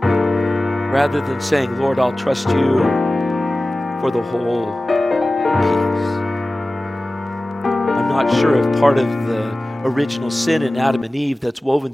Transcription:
0.02 2.41 G2 medium
0.02 2.42 A#3 medium
0.02 2.42 D4 medium
0.07 2.43 F4 medium
0.07 2.44 A4 medium
2.45 2.80 G2 soft
2.45 2.78 A#3 soft
2.45 2.81 D4 soft
2.45 2.81 F4 soft
2.45 2.82 A4 medium
2.78 5.51 F3 medium
2.78 5.52 A#3 medium
2.78 5.53 C4 medium
2.82 4.84 D#4 medium
2.82 4.85 G4 medium
4.88 5.09 F4 medium
4.88 5.09 D5 medium
4.88 5.20 D#5 medium
5.11 5.43 D#4 medium
5.11 5.43 C5 medium
5.21 5.54 G5 medium
5.45 5.55 D4 soft
5.45 5.77 A#4 medium
5.53 8.27 G2 medium
5.53 7.59 A#3 medium
5.53 7.59 D4 medium
5.58 7.60 F4 medium
5.58 7.61 A4 medium
7.64 7.85 A#3 soft
7.64 7.85 G4 medium
7.88 8.20 D4 medium
7.88 8.19 A#4 medium
8.22 8.34 F4 soft
8.22 8.54 D5 medium
8.31 11.02 A#2 medium
8.31 11.02 C4 medium
8.31 11.02 D4 medium
8.36 11.02 F4 medium
8.36 11.02 A4 medium

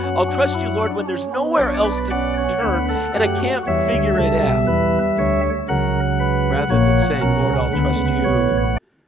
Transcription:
0.00 0.87 F#2 medium
0.00 0.87 F#3 medium
0.00 0.26 C#4 medium
0.00 0.87 F#4 medium
0.00 0.86 F#5 medium
0.28 0.52 D4 medium
0.54 0.78 E4 medium
0.80 1.04 D4 medium
1.07 1.30 C#4 medium
1.33 1.56 B3 medium
1.58 2.48 B1 medium
1.58 2.48 B2 medium
1.58 1.91 D4 medium
1.58 1.63 D5 medium
1.66 1.74 C#5 medium
1.74 1.97 D5 medium
1.85 2.08 B4 medium
2.10 2.44 C#4 medium
2.10 2.34 D5 medium
2.10 3.44 F#5 medium
2.37 2.60 C#5 medium
2.62 2.95 D2 medium
2.62 2.95 D3 medium
2.62 2.95 B3 medium
2.62 2.85 B4 medium
2.89 3.12 A4 medium
3.15 3.47 F#2 medium
3.15 3.47 F#3 medium
3.15 3.47 A3 medium
3.15 3.37 G4 medium
3.40 3.63 F#4 medium
3.67 3.89 E2 medium
3.67 3.89 E3 medium
3.67 5.40 G3 medium
3.67 3.98 C#5 medium
3.67 5.41 E5 medium
3.92 4.14 D2 medium
3.92 4.14 D3 medium
4.17 4.39 C#2 medium
4.17 4.39 C#3 medium
4.17 4.49 A4 medium
4.42 4.64 B1 medium
4.42 4.65 B2 medium
4.67 4.99 E2 medium
4.67 4.99 E3 medium
4.67 4.99 B4 medium
5.18 5.49 D2 medium
5.18 5.49 D3 medium
5.18 5.50 C#5 medium
5.68 6.56 C#2 medium
5.68 6.56 C#3 medium
5.68 6.56 F#3 medium
5.68 6.00 A#4 medium
5.68 8.79 F#5 medium
6.20 6.51 B4 loud
6.70 7.02 A#1 medium
6.70 7.02 A#2 medium
6.70 7.02 A#3 medium
6.70 7.02 C#5 loud
7.21 7.43 B1 medium
7.21 7.43 B2 medium
7.21 7.53 C#4 medium
7.21 7.53 A#4 loud
7.47 7.69 C#2 medium
7.47 7.69 C#3 medium
7.72 7.95 D2 medium
7.72 7.95 D3 medium
7.72 8.63 B3 medium
7.72 8.05 B4 medium
7.99 8.21 C#2 medium
7.99 8.21 C#3 medium
8.24 8.47 B1 medium
8.24 8.47 B2 medium
8.24 8.57 C#5 loud
8.50 8.79 A1 medium
8.50 8.79 A2 medium

